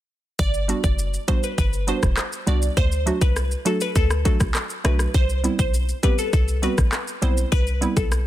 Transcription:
0.39 G1 D5, kick, shaker
0.54 shaker
0.68 G3 B3 D4 F#4, closed hi-hat, shaker
0.84 F#1 D5, kick, shaker
0.99 shaker
1.14 shaker
1.28 G3 B3 D4 F#4 C5, kick, closed hi-hat, shaker
1.43 B4, shaker
1.58 G1 B4, kick, shaker
1.73 shaker
1.87 G3 B3 D4 F#4 C5, closed hi-hat, shaker
2.03 E1, kick, cross-stick, shaker
2.17 cross-stick, clap, shaker
2.32 shaker
2.47 C2 G3 B3 D4 F#4 D5, closed hi-hat, shaker
2.62 shaker
2.77 D2 C5, kick, shaker
2.92 shaker
3.06 F#3 A3 D4 F#4, closed hi-hat, shaker
3.21 C2 B4, kick, shaker
3.36 cross-stick, shaker
3.51 shaker
3.65 F#3 A3 D4 F#4 A4, closed hi-hat, shaker
3.81 B4, shaker
3.96 D2 A4, kick, shaker
4.10 cross-stick, shaker
4.25 F#3 A3 D4 F#4 A4, kick, closed hi-hat, shaker
4.40 B1, kick, cross-stick, shaker
4.55 cross-stick, clap, shaker
4.70 shaker
4.84 B1 F#3 A3 D4 F#4 B4, cross-stick, closed hi-hat, shaker
4.99 cross-stick, shaker
5.14 C2 C5, kick, shaker
5.29 shaker
5.44 G3 B3 C4 E4, closed hi-hat, shaker
5.59 B1 C5, kick, shaker
5.74 shaker
5.89 shaker
6.03 G3 B3 C4 G4 B4, kick, closed hi-hat, shaker
6.19 A4, shaker
6.33 C2 A4, kick, shaker
6.48 shaker
6.62 G3 B3 C4 F#4 B4, closed hi-hat, shaker
6.78 A1, kick, cross-stick, shaker
6.92 cross-stick, clap, shaker
7.08 shaker
7.22 B1 G3 B3 C4 E4 C5, closed hi-hat, shaker
7.37 shaker
7.52 C2 B4, kick, shaker
7.67 shaker
7.81 G3 B3 C4 E4, closed hi-hat, shaker
7.97 B1 A4, kick, shaker
8.12 cross-stick, shaker

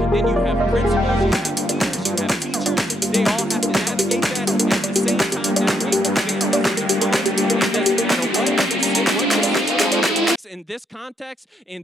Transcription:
Already playing: F1 G#3 A#3 F4
0.12 G#4
0.24 A#4
0.36 D5, swell
0.60 D#5
0.72 A#4
0.84 G#4
0.97 G5
1.09 G5
1.21 G4
1.33 G3 A#3 F4 G4, kick, snare, closed hi-hat, riser
1.45 G1 G4, closed hi-hat
1.57 G1, open hi-hat
1.69 G1 D5, closed hi-hat
1.81 G4, kick, snare, closed hi-hat
1.93 G2 A#4, closed hi-hat
2.05 G2 G4, open hi-hat
2.17 G2 D5, closed hi-hat
2.29 G4, kick, snare, closed hi-hat
2.42 G1 G5, closed hi-hat
2.54 G1, mid tom, open hi-hat
2.66 G1 D5, closed hi-hat, mid tom
2.78 G4, kick, snare, closed hi-hat
2.90 G1 A#4, closed hi-hat
3.02 G1 G4, open hi-hat
3.14 G2 A#4, closed hi-hat
3.26 G4, kick, snare, closed hi-hat
3.38 G1 G4, closed hi-hat
3.50 G1 G4, open hi-hat
3.63 G1 A#4, closed hi-hat
3.75 G4, kick, snare, closed hi-hat
3.87 G1 A#4, closed hi-hat, mid tom
3.99 G1 G4, open hi-hat
4.11 G1 A#4, closed hi-hat
4.23 D5, kick, snare, closed hi-hat
4.35 G1, closed hi-hat
4.47 G1 G4, mid tom, open hi-hat
4.59 G1 A#4, closed hi-hat
4.71 G4, kick, snare, closed hi-hat
4.84 G1 D5, closed hi-hat
4.96 G1 G4, open hi-hat
5.08 G1 D5, closed hi-hat
5.20 G4, kick, snare, closed hi-hat
5.32 G1 G4, closed hi-hat
5.44 G1, open hi-hat
5.56 G1 D5, closed hi-hat
5.68 G4, kick, snare, closed hi-hat
5.80 G2 A#4, closed hi-hat
5.92 G2 G4, open hi-hat
6.05 G2 D5, closed hi-hat
6.17 G4, kick, snare, closed hi-hat
6.29 G1 G5, closed hi-hat
6.41 G1, mid tom, open hi-hat
6.53 G1 D5, closed hi-hat, mid tom
6.65 G4, kick, snare, closed hi-hat
6.77 G1 A#4, closed hi-hat
6.89 G1 G4, open hi-hat
7.01 G2 A#4, closed hi-hat
7.13 G4, kick, snare, closed hi-hat
7.26 G1 G4, closed hi-hat
7.38 G1 G4, open hi-hat
7.50 G1 A#4, closed hi-hat
7.62 G4, kick, snare, closed hi-hat
7.74 G1 A#4, closed hi-hat, mid tom
7.86 G1 G4, open hi-hat
7.98 G1 A#4, closed hi-hat
8.10 D5, kick, snare, closed hi-hat
8.22 G1, closed hi-hat
8.34 G1 G4, mid tom, open hi-hat
8.47 G1 D5, closed hi-hat
8.59 D5, kick, snare, closed hi-hat
8.71 G1 A#4, closed hi-hat
8.83 G1 A#5, open hi-hat
8.95 G1 A#5, closed hi-hat
9.07 G#3 C4 F4 G4, kick, snare, closed hi-hat
9.19 F1 G4, closed hi-hat
9.31 F1, snare, open hi-hat
9.43 F1 D5, closed hi-hat
9.55 G4, kick, snare, closed hi-hat
9.68 F2 A#4, closed hi-hat
9.79 F2 G#4, snare, open hi-hat
9.92 F2 D5, closed hi-hat
10.04 G4, kick, snare, closed hi-hat
10.16 F1 G5, closed hi-hat
10.28 F1, snare, mid tom, open hi-hat

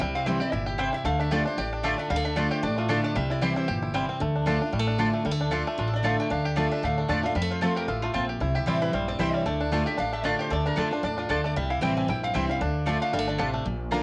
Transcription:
Already playing: C4 E4
0.00 C2 C3 G3 G5
0.15 C4 F5
0.26 E3 G3 C4 E4 C5 E5 G5
0.40 C4 E4 G4 D5
0.52 G1 A#2 E4 E5
0.66 G4
0.78 C3 C4 E4 C5 G5
0.93 E4 E5
1.04 D2 D3 A3 F5
1.19 D4 E5
1.31 D3 A3 D4 F4 G4 D5 A5
1.45 D4 F4 C5
1.57 A1 A2 G4 D5
1.73 D4
1.83 D3 A3 D4 F4 D5 G5 A5
1.98 D4 E5
2.10 D2 D3 G3 F5
2.16 A3
2.25 D4 E5
2.36 D3 A3 D4 F4 D5 A5
2.51 G4 C5
2.63 A1 A2 D4 D5
2.78 A3 F4
2.88 D3 A3 D4 F4 A4 D5 A5
3.04 D4 D5
3.15 C2 C3 G3 E5
3.30 E4 D5
3.41 E3 G3 C4 E4 G4 C5 G5
3.56 E4 C5
3.68 G1 A#2 G4
3.83 E4
3.94 C3 G3 C4 E4 C5 G5
4.09 C4
4.20 D2 D3 A3
4.36 D4
4.46 D3 A3 D4 F4 D5 A5
4.61 D4 F4
4.73 A1 A2 G3
4.79 A3
4.87 D4
4.98 D3 A3 D4 F4 D5 A5
5.13 A3
5.25 D2 D3 G3
5.31 A3
5.41 D4
5.51 D3 A3 D4 F4 D5 A5
5.67 A3
5.78 A1 A2 D4 F4
5.88 A4
5.93 D4 D5
6.03 D3 A3 D4 F4 D5 F5 A5
6.20 D4 G5
6.30 D2 D3 D4 F5
6.45 G4 E5
6.56 D3 A3 D4 F4 D5 A5
6.71 D4 E5
6.83 D2 A2 A3 F5
6.98 D4 A4
7.08 E2 D3 A3 D4 F4 D5 A5
7.23 A3 D4 F4 F5
7.35 F2 G3 E5
7.41 A3
7.50 F4 C5
7.61 F3 A3 C4 F4 A4 C5 A5
7.76 G4 A#4
7.88 A1 A2 F4 A4
8.02 A3 F4
8.14 A#1 A#2 C4 F4 C5 A5
8.29 G4
8.40 C2 C3 E4
8.55 G4 E5
8.66 A1 E3 G3 C4 E4 C5 D5 G5
8.82 E4 B4
8.93 A#1 G2 G3 C5
9.08 C4 D5
9.19 C2 E3 G3 C4 E4 C5 E5 G5
9.34 G3 C#5
9.46 D2 D3 A3 D5
9.61 D4
9.72 D3 A3 D4 F4 D5 A5
9.86 D4 F4 G4 E5
9.98 A1 A2 D4 F5
10.13 A3 E5
10.23 D3 A3 D4 F4 D5 A5
10.39 G4 C5
10.50 D2 D3 A3 D5
10.66 D4 A#4
10.76 F2 D3 A3 D4 F4 A4 D5 A5
10.91 D4 F4 C5
11.03 E2 A2 D4 D5
11.18 D4 F4
11.29 D2 D3 A3 D4 F4 A4 D5 A5
11.44 A3 D5
11.56 C2 C3 G3 E5
11.70 E4 F5
11.81 A1 E3 G3 C4 E4 C5 G5
11.97 C4 G#5
12.08 A#1 G2 E4 G5
12.23 C4 F5
12.34 C2 E3 G3 C4 E4 C5 E5 G5
12.49 G3 C4 E4 F5
12.61 D2 D3 D4
12.86 D3 A3 D4 F4 D5 A5
13.02 D4 F5
13.13 G1 D3 G3
13.19 A3
13.28 D4 D5
13.38 A1 C3 A3 D4 F4 D5 A5
13.54 A3
13.65 A#1 A#2
13.91 D3 A#3 D4 F4 D5 A#5

